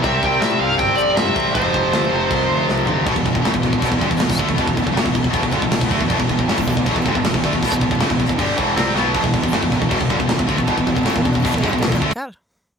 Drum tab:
CC |x---x---x---x---|x---x---x-------|x-x-x-x-x-x-x-x-|x-x-x-x-x-x-x-x-|
SD |----o-------o---|----o-------o---|----o-o-----o---|----o-------o---|
FT |----------------|--------------o-|----------------|----------------|
BD |o-o-----o-----o-|o-o-----o-------|oooo-ooooooo-ooo|oooo-ooooooo-ooo|

CC |x-x-x-x-x-x-x-x-|x-x-x-x-x-x-x---|x-x-x-x-x-x-x-x-|x-x-x-x-x-x-x-x-|
SD |----o-o-----o---|----o-------o-o-|----o-o-----o---|----o-------o---|
FT |----------------|----------------|----------------|----------------|
BD |oooo-ooooooo-ooo|oooo-oooo-o-----|oooo-ooooooo-ooo|oooo-ooooooo-oo-|